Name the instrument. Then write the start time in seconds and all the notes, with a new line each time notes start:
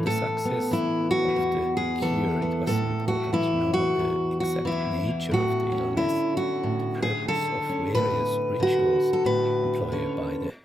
steel-string acoustic guitar
0.06 A2 A4
0.45 B3
0.71 E3 E4
1.11 F#4
1.36 E2
1.77 G#4
2.02 E3 A4
2.42 B3
2.67 A2 A4
3.08 F#4
3.33 E3 E4
3.74 F#4
3.99 E2
4.40 F#4
4.65 E3 E4
5.31 A2 F#4
5.72 C#4
5.97 D3 E4
6.37 F#4
6.63 A2
7.02 G#4
7.28 D3 A4
7.69 C#4
7.94 A2 B4
8.60 D3 F#4
9.13 A4
9.25 A2 B4
9.92 D3 C#4